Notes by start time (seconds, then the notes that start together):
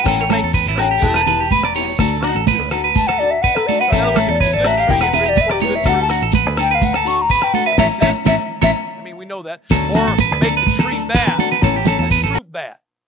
0.03 A1 E3 C#4 A4 G5, muted nylon-string guitar stroke, kick, cross-stick, muted conga, low agogo, shekere
0.08 A4
0.18 C#5, shekere
0.29 A3 C#4 A4, cross-stick, closed hi-hat, high conga, low agogo, shekere
0.43 E2 A4, shekere
0.53 B4, kick, shekere
0.66 A1 E4, shekere
0.77 C#4 F#4 A4 G5, cross-stick, closed hi-hat, muted conga, low agogo, shekere
0.90 G4, shekere
1.01 E1 B3 E4 G4 A5, muted nylon-string guitar stroke, kick, muted conga, shekere
1.14 B4, cross-stick, low agogo, shekere
1.26 B3 E4 G4 B4, closed hi-hat, muted conga, low conga, shekere
1.40 G4, shekere
1.51 B4 B5, kick, high conga, shekere
1.63 D5, cross-stick, low agogo
1.75 B3 E4 G4 C#5, closed hi-hat, shekere
1.87 shekere
1.98 D2 A3 D4 F#4 A4, kick, cross-stick, muted conga, low agogo, shekere
2.12 shekere
2.23 D4 F#4, cross-stick, closed hi-hat, low agogo, shekere
2.35 A1 A4
2.47 B4, kick, high conga, shekere
2.59 D2, shekere
2.70 D4 F#4 A4, cross-stick, closed hi-hat, muted conga, low agogo, shekere
2.84 B4
2.95 A5, kick, muted conga, high conga, shekere
3.07 A4 F#5, cross-stick, low agogo
3.19 D4 F#4 D5, closed hi-hat, muted conga
3.31 E5
3.42 B4 F#5, kick, shekere
3.55 A4, cross-stick, low agogo, shekere
3.67 F#4 A4 D5, closed hi-hat, high conga, shekere
3.71 D4
3.80 B4 F#5, shekere
3.90 A1 E3 A3 C#4 A4 E5, kick, cross-stick, low agogo, shekere
4.04 G4, shekere
4.14 A3 C#4 A4, cross-stick, closed hi-hat, high conga, low agogo, shekere
4.28 E2 A4 D5
4.40 B4 C#5, kick, shekere
4.53 A1 A4 D5
4.64 A3 C#4 F#4 A4 E5, cross-stick, closed hi-hat, muted conga, low agogo, shekere
4.78 G4 F5
4.87 E1 E3 B3 E4 G4 G5, kick, muted conga, shekere
5.01 B4 F#5, cross-stick, low agogo, shekere
5.12 B3 E4 G4 B4 E5, closed hi-hat, muted conga, low conga, shekere
5.26 G4 D5
5.36 B4, kick, high conga, shekere
5.41 E5
5.49 G4 D5, cross-stick, low agogo, shekere
5.59 B3 E4 G4 C#5, closed hi-hat, high conga, shekere
5.64 B4
5.72 E5, shekere
5.83 D2 A3 D4 F#4 A4, kick, cross-stick, muted conga, low agogo, shekere
5.89 F#5
5.98 shekere
6.02 A5
6.08 D4 F#4, cross-stick, closed hi-hat, low agogo, shekere
6.22 A1 A4
6.32 B4, kick, high conga, shekere
6.46 D2, shekere
6.57 D4 A4 G5, cross-stick, closed hi-hat, muted conga, low agogo, shekere
6.71 B4 F5
6.82 F#5, kick, muted conga, high conga, shekere
6.93 A4 A5, cross-stick, low agogo, shekere
7.05 D4 F#4 C#6, closed hi-hat, muted conga, shekere
7.22 A#5
7.30 B4 B5, kick, shekere
7.41 G5, cross-stick, low agogo, shekere
7.54 D4 F#4 A4 F#5, closed hi-hat, high conga, shekere
7.66 B4 E5, shekere
7.78 A1 A3 C#4 E4 A4 C#5 E5, kick, snare, high conga, low agogo, shekere
8.01 A1 A3 C#4 E4 A4 C#5 E5, kick, snare, high conga, low agogo, shekere
8.25 A1 A3 C#4 E4 A4 C#5 E5, kick, snare, high conga, low agogo, shekere
8.62 A1 A3 C#4 E4 A4 C#5 E5, kick, snare, high conga, low agogo, shekere
9.70 D2 F#3 A3 D4 A4, muted nylon-string guitar stroke, kick, snare, muted conga, low agogo, shekere
9.83 shekere
9.93 A3 D4 F#4, snare, low agogo, shekere
10.07 A1 A4
10.18 B4, kick, high conga, shekere
10.31 D2, snare, shekere
10.42 A3 D4 A4, snare, low agogo, shekere
10.57 B4
10.67 kick, muted conga, high conga, shekere
10.79 A4, snare, low agogo, shekere
10.91 A3 D4, muted nylon-string guitar stroke, muted conga, shekere
11.15 B4, kick, snare, shekere
11.27 snare, low agogo, shekere
11.38 A3 D4 F#4 A4, snare, high conga, shekere
11.52 B4, snare, shekere
11.61 A1 E3 A3 C#4 A4, muted nylon-string guitar stroke, kick, snare, muted conga, low agogo, shekere
11.76 G4, shekere
11.85 A3 C#4 A4, snare, high conga, low agogo, shekere
11.99 E2 A4
12.11 B4, kick, shekere
12.23 A1 A4, snare, shekere
12.34 C#4 F#4 A4, muted conga, low agogo, shekere